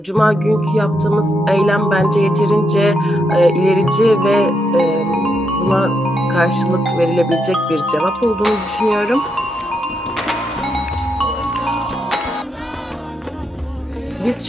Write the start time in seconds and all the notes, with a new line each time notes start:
0.16 D#3 G#3
0.21 F3 D#4 F4 G#4 D#6
0.27 C5
0.56 C6
0.67 A#5
1.13 G#5
1.47 A#5
1.59 C6
1.82 C#6
1.99 D#3 G#3
2.04 F4 C6
2.10 C5
2.39 A#5
2.50 C6
2.96 A#5
3.31 G#5
3.42 G#5
3.83 C#3 G#3
3.88 G#3 C#4 F4 A#4 C#6
3.93 A#4
4.22 C6
4.34 A#5
4.79 G#5
5.14 A#5
5.25 C6
5.48 C#6
5.66 C3 G3
5.71 G3 E4 C5 C6
5.77 C5
6.05 A#5
6.17 G#5
6.86 G5
7.31 E5
7.54 D#6, closed hi-hat
7.77 closed hi-hat
7.88 C6
8.00 A#5, closed hi-hat
8.08 closed hi-hat
8.15 closed hi-hat
8.23 closed hi-hat
8.46 G#5, clap, closed hi-hat
8.69 closed hi-hat
8.80 A#5
8.91 C6, closed hi-hat
9.14 C#6, open hi-hat
9.37 C6, closed hi-hat
9.60 closed hi-hat
9.71 A#5
9.83 C6, closed hi-hat
10.06 closed hi-hat
10.17 clap
10.29 A#5, clap, closed hi-hat
10.52 closed hi-hat
10.63 G#5
10.75 G#5, closed hi-hat
10.98 open hi-hat
11.20 C#6, closed hi-hat
11.43 closed hi-hat
11.55 C6
11.66 A#5, closed hi-hat
11.74 closed hi-hat
11.82 closed hi-hat
11.89 closed hi-hat
12.12 G#5, clap, closed hi-hat
12.35 closed hi-hat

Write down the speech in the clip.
Cuma günkü yaptığımız eylem bence yeterince e, ilerici ve e, buna karşılık verilebilecek bir cevap olduğunu düşünüyorum. Biz